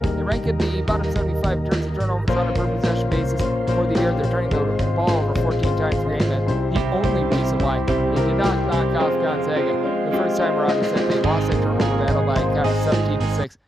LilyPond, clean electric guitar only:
\new Staff \with { instrumentName = "Clean electric guitar" } { \time 4/4 \key aes \major \tempo 4 = 107 r1 | r1 | r1 | <c g c' e' g'>8 <c g c' e' g'>8 <c g c' e' g'>8 <c' e' g'>8 <g c' e' g'>8 <c' e' g'>4 <c' e' g'>8 |
<f, c f aes c' f'>8 <f, c f aes c' f'>8 <f, c f aes c' f'>8 <f aes c' f'>8 <f aes c' f'>8 <f aes c' f'>4 <f aes c' f'>8 | <aes, ees aes c' ees' aes'>4 <aes c' ees' aes'>4. <aes c' ees' aes'>8 <aes c' ees' aes'>8 <aes c' ees' aes'>8 | }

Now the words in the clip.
they rank in the bottom 75 in terms of turnovers on a per possession basis for the year. They're turning the ball over 14 times per game, and the only reason why they did not knock off Gonzaga the first time around is that they lost that turnover battle by a count of 17 to 6.